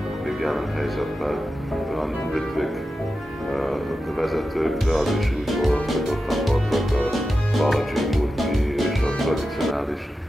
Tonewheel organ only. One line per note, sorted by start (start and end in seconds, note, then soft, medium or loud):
0.00 0.61 D#3 soft
0.00 0.61 G#3 soft
0.00 0.61 C4 soft
0.00 0.61 F#4 medium
0.62 1.45 D#3 medium
0.62 1.45 G#3 soft
0.62 1.45 C4 soft
0.62 1.44 F#4 medium
1.46 3.10 E3 medium
1.46 3.11 A#3 medium
1.46 3.11 C#4 medium
1.46 3.11 G#4 medium
3.12 3.96 D#3 medium
3.12 3.96 A#3 soft
3.12 3.95 C#4 soft
3.12 3.95 G#4 medium
3.97 4.79 D#3 medium
3.97 4.80 A#3 soft
3.97 4.80 C#4 soft
3.97 4.04 F4 soft
4.03 4.82 G4 medium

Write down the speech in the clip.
még jelen helyzetben olyan ritvik vezetők, de az is úgy volt, hogy ottan voltak a Balaji Murti és a tradicionális